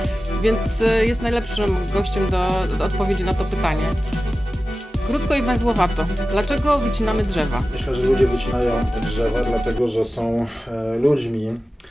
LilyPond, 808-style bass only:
\new Staff \with { instrumentName = "808-style bass" } { \clef bass \time 4/4 \key e \minor \tempo 4 = 147 e,,4. e,,2~ e,,8 | g,,4. g,,2~ g,,8 | g,,4. g,,2 r8 | e,,4. e,,2~ e,,8 |
e,,4. e,,2~ e,,8 | d,,4. d,,2~ d,,8 | }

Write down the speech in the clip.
więc jest najlepszym gościem do odpowiedzi na to pytanie. Krótko i węzłowato. Dlaczego wycinamy drzewa? Myślę, że ludzie wycinają drzewa, dlatego że są e, ludźmi.